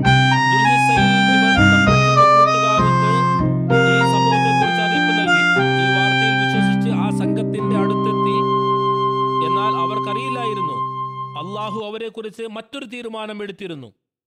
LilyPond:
<<
  \new Staff \with { instrumentName = "Harmonica" } { \time 6/8 \key c \minor \tempo 4. = 63 g''8 bes''8 aes''8 g''4 f''8 | ees''8 d''8 ees''8 c''4 r8 | f''8 bes''8 aes''8 g''4 f''8 | g''2 r4 |
c'''2.~ | c'''2. | }
  \new Staff \with { instrumentName = "Nylon-string guitar" } { \time 6/8 \key c \minor << { r2 c'8 ees'8 | aes'2 c'8 ees'8 | bes'2 d'8 f'8 | g'2 d'8 ees'8 |
<g c' ees' g'>2.~ | <g c' ees' g'>2. | } \\ { c4. g4. | c4. f4. | c4. f4. | c4. g4. |
c2.~ | c2. | } >> }
  \new Staff \with { instrumentName = "Upright bass" } { \clef bass \time 6/8 \key c \minor c8 r4 c4 g,8 | c8 r4 c4 c8 | r2. | r2. |
r2. | r2. | }
>>